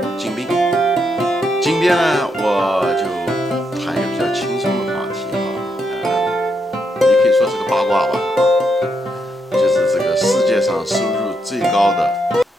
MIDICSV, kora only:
0, 0, Header, 1, 2, 480
1, 0, Start_track
1, 0, Key_signature, -1, "major"
1, 0, Tempo, 463679
1, 516, Time_signature, 12, 3, 24, 8
1, 12862, End_track
2, 0, Start_track
2, 0, Title_t, "Kora"
2, 0, Program_c, 0, 46
2, 0, Note_on_c, 0, 55, 84
2, 0, Note_on_c, 0, 62, 71
2, 0, Note_on_c, 0, 67, 70
2, 0, Note_on_c, 0, 72, 71
2, 32, Note_on_c, 0, 60, 66
2, 299, Note_off_c, 0, 67, 0
2, 504, Note_on_c, 0, 53, 83
2, 568, Note_off_c, 0, 55, 0
2, 750, Note_on_c, 0, 65, 66
2, 789, Note_off_c, 0, 72, 0
2, 1056, Note_off_c, 0, 62, 0
2, 1218, Note_off_c, 0, 60, 0
2, 1222, Note_on_c, 0, 60, 90
2, 1472, Note_on_c, 0, 67, 66
2, 1713, Note_on_c, 0, 72, 71
2, 1949, Note_off_c, 0, 60, 0
2, 1953, Note_on_c, 0, 60, 90
2, 2187, Note_off_c, 0, 67, 0
2, 2191, Note_on_c, 0, 67, 72
2, 2317, Note_off_c, 0, 65, 0
2, 2426, Note_on_c, 0, 77, 68
2, 2672, Note_off_c, 0, 60, 0
2, 2676, Note_on_c, 0, 60, 81
2, 2909, Note_on_c, 0, 65, 60
2, 2926, Note_off_c, 0, 53, 0
2, 2942, Note_off_c, 0, 72, 0
2, 3389, Note_on_c, 0, 48, 82
2, 3460, Note_off_c, 0, 77, 0
2, 3621, Note_off_c, 0, 60, 0
2, 3625, Note_on_c, 0, 60, 67
2, 3653, Note_off_c, 0, 67, 0
2, 4099, Note_on_c, 0, 55, 87
2, 4337, Note_on_c, 0, 62, 64
2, 4476, Note_off_c, 0, 65, 0
2, 4572, Note_on_c, 0, 67, 66
2, 4792, Note_off_c, 0, 55, 0
2, 4804, Note_on_c, 0, 55, 84
2, 5044, Note_off_c, 0, 62, 0
2, 5048, Note_on_c, 0, 62, 66
2, 5282, Note_on_c, 0, 72, 67
2, 5489, Note_off_c, 0, 60, 0
2, 5512, Note_off_c, 0, 55, 0
2, 5524, Note_on_c, 0, 55, 81
2, 5761, Note_on_c, 0, 60, 62
2, 5811, Note_off_c, 0, 48, 0
2, 6034, Note_off_c, 0, 67, 0
2, 6243, Note_on_c, 0, 53, 78
2, 6313, Note_off_c, 0, 55, 0
2, 6486, Note_on_c, 0, 65, 63
2, 6511, Note_off_c, 0, 72, 0
2, 6787, Note_off_c, 0, 62, 0
2, 6965, Note_off_c, 0, 60, 0
2, 6969, Note_on_c, 0, 60, 86
2, 7203, Note_on_c, 0, 67, 64
2, 7443, Note_on_c, 0, 72, 66
2, 7676, Note_off_c, 0, 60, 0
2, 7680, Note_on_c, 0, 60, 85
2, 7932, Note_off_c, 0, 67, 0
2, 7936, Note_on_c, 0, 67, 68
2, 8053, Note_off_c, 0, 65, 0
2, 8176, Note_on_c, 0, 77, 72
2, 8417, Note_off_c, 0, 60, 0
2, 8421, Note_on_c, 0, 60, 80
2, 8660, Note_on_c, 0, 65, 64
2, 8665, Note_off_c, 0, 53, 0
2, 8672, Note_off_c, 0, 72, 0
2, 9128, Note_on_c, 0, 48, 84
2, 9210, Note_off_c, 0, 77, 0
2, 9371, Note_off_c, 0, 60, 0
2, 9375, Note_on_c, 0, 60, 61
2, 9398, Note_off_c, 0, 67, 0
2, 9852, Note_on_c, 0, 55, 86
2, 10096, Note_on_c, 0, 62, 67
2, 10227, Note_off_c, 0, 65, 0
2, 10341, Note_on_c, 0, 67, 70
2, 10559, Note_off_c, 0, 55, 0
2, 10571, Note_on_c, 0, 55, 86
2, 11050, Note_on_c, 0, 72, 71
2, 11238, Note_off_c, 0, 60, 0
2, 11279, Note_off_c, 0, 55, 0
2, 11292, Note_on_c, 0, 55, 86
2, 11529, Note_on_c, 0, 60, 64
2, 11550, Note_off_c, 0, 48, 0
2, 11803, Note_off_c, 0, 67, 0
2, 11834, Note_off_c, 0, 62, 0
2, 12018, Note_on_c, 0, 53, 91
2, 12084, Note_off_c, 0, 55, 0
2, 12262, Note_on_c, 0, 65, 66
2, 12280, Note_off_c, 0, 72, 0
2, 12735, Note_off_c, 0, 60, 0
2, 12739, Note_on_c, 0, 60, 87
2, 12862, Note_off_c, 0, 53, 0
2, 12862, Note_off_c, 0, 60, 0
2, 12862, Note_off_c, 0, 65, 0
2, 12862, End_track
0, 0, End_of_file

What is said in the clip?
金兵。今天呢，我就谈一个比较轻松的话题啊，嗯，你可以说是个八卦吧啊，就是这个世界上收入最高的